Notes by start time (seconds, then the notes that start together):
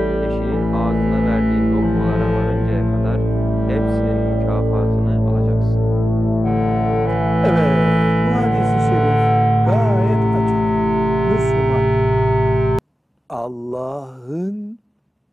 Already playing: A1 A2 G3 G4
0.53 E3
1.83 F3
3.13 G3
6.43 D3
7.06 E3
8.38 D3
9.66 C3